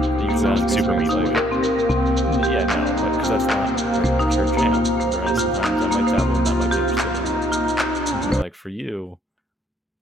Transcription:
0.00 1.87 C2 medium
0.00 8.42 A#3 medium
0.00 8.42 C4 medium
0.00 8.42 G4 medium
0.00 8.42 C5 medium
0.00 2.09 G5 medium
0.00 shaker medium
0.18 shaker soft
0.29 0.38 A#3 medium
0.29 shaker soft
0.44 0.55 F4 medium
0.44 shaker soft
0.56 shaker medium
0.71 0.82 C5 medium
0.71 shaker soft
0.83 shaker soft
0.98 1.08 G4 medium
0.98 shaker soft
1.09 1.24 D#4 medium
1.09 shaker medium
1.26 shaker soft
1.36 1.50 A#4 medium
1.36 clap medium
1.36 shaker soft
1.51 1.58 C4 medium
1.51 shaker soft
1.62 1.77 A#4 medium
1.62 shaker medium
1.78 1.89 A#4 medium
1.78 shaker soft
1.89 4.01 C2 medium
1.89 1.98 C4 medium
1.89 2.39 C4 medium
1.89 shaker soft
2.06 8.42 A#5 medium
2.06 shaker soft
2.17 shaker medium
2.33 shaker soft
2.43 2.58 G4 medium
2.43 shaker soft
2.60 shaker soft
2.70 2.98 D4 medium
2.70 clap medium
2.70 shaker medium
2.86 shaker soft
2.97 3.25 D#4 loud
2.97 shaker soft
3.13 shaker soft
3.23 3.79 C4 medium
3.23 3.38 F4 medium
3.23 shaker medium
3.40 shaker soft
3.50 clap medium
3.50 shaker soft
3.67 shaker soft
3.77 4.58 A#3 medium
3.77 shaker medium
3.94 shaker soft
4.04 6.16 C2 medium
4.04 4.19 C5 medium
4.04 shaker soft
4.19 4.30 D#4 medium
4.19 shaker soft
4.32 shaker medium
4.47 shaker soft
4.57 4.66 A#3 medium
4.57 shaker soft
4.73 4.83 F4 medium
4.73 shaker soft
4.85 shaker medium
5.00 5.10 C5 medium
5.00 shaker soft
5.12 shaker soft
5.26 5.37 G4 medium
5.26 shaker soft
5.38 5.63 F4 medium
5.38 shaker medium
5.54 shaker soft
5.64 5.73 D#4 loud
5.64 clap medium
5.64 shaker soft
5.80 5.91 F4 medium
5.80 shaker soft
5.91 6.05 A#3 medium
5.91 shaker medium
6.07 6.17 C5 medium
6.07 shaker soft
6.18 8.30 C2 medium
6.18 6.27 C4 medium
6.18 shaker soft
6.34 shaker soft
6.44 7.26 F4 medium
6.44 shaker medium
6.61 shaker soft
6.71 6.86 G4 medium
6.71 shaker soft
6.88 shaker soft
6.98 clap medium
6.98 shaker medium
7.15 shaker soft
7.25 8.07 D#4 medium
7.25 shaker soft
7.42 shaker soft
7.52 7.67 F4 medium
7.52 shaker medium
7.68 shaker soft
7.79 clap medium
7.79 shaker soft
7.95 shaker soft
8.05 8.15 D4 medium
8.05 shaker medium
8.14 8.23 C4 medium
8.21 8.42 D4 medium
8.21 shaker soft
8.32 8.42 C2 medium
8.32 8.42 C5 medium
8.32 shaker soft

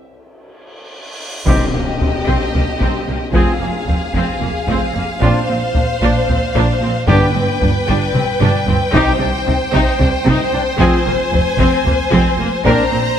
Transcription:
0.00 cymbal swell soft
1.45 1.53 C2 medium
1.45 2.23 C3 medium
1.45 1.54 C3 medium
1.45 1.71 C4 medium
1.45 1.66 C4 medium
1.45 1.66 D#4 medium
1.45 1.66 G4 medium
1.45 3.31 G4 medium
1.45 3.31 D#5 medium
1.45 taiko medium
1.45 tam-tam medium
1.45 impact medium
1.73 1.82 C2 soft
1.73 1.81 C3 medium
1.73 1.82 A#3 soft
2.00 2.08 C2 medium
2.00 2.09 C3 medium
2.00 2.09 C4 soft
2.00 taiko low medium
2.27 2.35 C2 medium
2.27 2.36 C3 medium
2.27 2.52 C4 medium
2.27 taiko medium
2.53 2.61 C2 medium
2.53 2.63 C3 medium
2.53 2.62 A#3 soft
2.53 taiko low medium
2.80 2.88 C2 medium
2.80 2.88 C3 medium
2.80 3.06 C4 medium
2.80 taiko medium
3.07 3.15 C2 medium
3.07 3.15 C3 medium
3.07 3.16 A#3 medium
3.33 3.41 F1 medium
3.33 3.42 F2 medium
3.33 3.53 C4 medium
3.33 3.59 C4 medium
3.33 3.53 F4 medium
3.33 5.17 G#4 medium
3.33 3.53 G#4 medium
3.33 7.04 F5 medium
3.33 taiko loud
3.60 3.68 F1 medium
3.60 3.70 F2 medium
3.60 3.69 A#3 soft
3.87 3.95 F1 medium
3.87 3.95 F2 medium
3.87 3.96 C4 medium
3.87 taiko low medium
4.14 4.22 F1 medium
4.14 4.22 F2 medium
4.14 4.40 C4 medium
4.14 taiko medium
4.41 4.49 F1 medium
4.41 4.49 F2 medium
4.41 4.50 A#3 medium
4.41 taiko low medium
4.67 4.76 F1 medium
4.67 4.75 F2 medium
4.67 4.93 C4 medium
4.67 taiko medium
4.94 5.02 F1 medium
4.94 5.02 F2 medium
4.94 5.04 A#3 medium
5.20 5.30 A#1 medium
5.20 5.29 A#2 medium
5.20 5.39 C4 medium
5.20 5.39 D4 medium
5.20 5.47 D4 medium
5.20 5.40 F4 medium
5.20 7.04 C5 medium
5.20 taiko loud
5.48 5.57 A#1 medium
5.48 5.56 A#2 medium
5.48 5.57 C4 soft
5.75 5.83 A#1 medium
5.75 5.83 A#2 medium
5.75 5.84 D4 medium
5.75 taiko low medium
6.01 6.09 A#1 medium
6.01 6.10 A#2 medium
6.01 6.27 D4 medium
6.01 taiko medium
6.29 6.37 A#1 medium
6.29 6.37 A#2 medium
6.29 6.37 C4 medium
6.29 taiko low medium
6.55 6.63 A#1 medium
6.55 6.63 A#2 loud
6.55 6.80 D4 medium
6.55 taiko medium
6.81 6.90 A#1 medium
6.81 6.89 A#2 medium
6.81 6.90 C4 medium
7.07 7.16 G1 medium
7.07 7.84 G2 loud
7.07 7.17 G2 medium
7.07 7.27 B3 medium
7.07 7.27 D4 medium
7.07 7.33 D4 medium
7.07 7.27 G4 medium
7.07 8.91 B4 medium
7.07 10.75 G5 medium
7.07 taiko loud
7.34 7.44 G1 medium
7.34 7.43 G2 medium
7.34 7.42 C4 medium
7.61 7.70 G1 medium
7.61 7.69 G2 medium
7.61 7.69 D4 medium
7.61 taiko low medium
7.87 7.97 G1 medium
7.87 7.95 G2 medium
7.87 8.13 D4 medium
7.87 taiko medium
8.13 8.22 G1 medium
8.13 8.21 G2 medium
8.13 8.22 C4 medium
8.13 taiko mid medium
8.40 8.48 G1 medium
8.40 8.48 G2 medium
8.40 8.66 D4 medium
8.40 taiko mid medium
8.67 8.75 G1 medium
8.67 8.75 G2 medium
8.67 8.76 C4 medium
8.67 taiko low loud
8.93 9.02 C2 loud
8.93 9.01 C3 medium
8.93 9.69 C3 loud
8.93 9.12 C4 medium
8.93 9.18 D#4 loud
8.93 9.13 D#4 medium
8.93 9.13 G4 medium
8.93 12.61 C5 medium
8.93 taiko loud
9.19 9.29 C2 medium
9.19 9.27 C3 medium
9.19 9.28 D4 medium
9.46 9.55 C2 medium
9.46 9.54 C3 medium
9.46 9.54 D#4 medium
9.46 taiko low medium
9.73 9.81 C2 medium
9.73 9.81 C3 medium
9.73 9.98 D#4 medium
9.73 taiko medium
9.99 10.07 C2 medium
9.99 10.07 C3 medium
9.99 10.08 D4 medium
9.99 taiko low medium
10.26 10.34 C2 loud
10.26 10.34 C3 loud
10.26 10.51 D#4 loud
10.26 taiko medium
10.52 10.60 C2 medium
10.52 10.61 C3 medium
10.52 10.61 D4 medium
10.78 10.86 F1 loud
10.78 10.87 F2 loud
10.78 11.04 C4 loud
10.78 10.98 C4 medium
10.78 10.98 F4 medium
10.78 10.98 G#4 medium
10.78 12.66 G#5 medium
10.78 taiko loud
11.06 11.15 F1 medium
11.06 11.14 F2 medium
11.06 11.15 A#3 medium
11.32 11.40 F1 medium
11.32 11.40 F2 medium
11.32 11.41 C4 medium
11.32 taiko low medium
11.58 11.66 F1 medium
11.58 11.67 F2 medium
11.58 11.84 C4 loud
11.58 taiko medium
11.85 11.93 F1 medium
11.85 11.93 F2 medium
11.85 11.94 A#3 medium
11.85 taiko low medium
12.12 12.20 F1 medium
12.12 12.20 F2 loud
12.12 12.37 C4 loud
12.12 taiko medium
12.38 12.46 F1 medium
12.38 12.48 F2 medium
12.38 12.47 A#3 medium
12.64 12.73 A#1 loud
12.64 12.74 A#2 loud
12.64 12.84 C4 medium
12.64 12.83 D4 medium
12.64 12.90 D4 medium
12.64 12.84 A#4 medium
12.64 13.18 C5 medium
12.64 13.18 A#5 medium
12.64 taiko loud
12.91 13.00 A#1 medium
12.91 13.00 A#2 medium
12.91 12.99 C4 medium

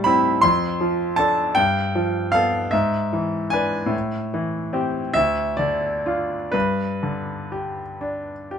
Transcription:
0.00 0.38 A2 soft
0.00 0.28 G3 soft
0.00 0.45 A5 medium
0.00 0.42 B5 medium
0.06 0.40 C4 soft
0.06 0.40 E4 soft
0.41 1.53 F2 medium
0.41 1.18 C6 medium
0.81 1.41 F3 soft
1.16 1.53 D4 soft
1.16 1.53 A4 soft
1.16 1.55 A5 medium
1.55 2.69 G2 medium
1.55 2.32 G5 medium
1.95 2.57 F3 soft
2.32 2.69 B3 soft
2.32 2.69 A4 soft
2.32 2.71 F5 medium
2.71 3.90 G#2 medium
2.71 3.51 E5 medium
3.13 3.77 E3 soft
3.50 3.89 D4 soft
3.50 3.90 B4 soft
3.50 3.92 G#5 medium
3.86 5.09 A2 soft
4.34 4.99 E3 soft
4.73 5.11 C4 soft
4.73 5.12 G4 soft
5.14 6.50 D2 soft
5.14 5.58 E5 medium
5.57 6.34 D3 soft
5.57 6.53 D5 medium
6.06 6.50 D4 soft
6.06 6.50 F4 soft
6.52 8.59 G2 soft
6.52 8.59 B4 medium
7.03 7.82 D3 soft
7.52 8.31 G4 soft
8.01 8.59 D4 soft
8.51 8.59 G4 soft

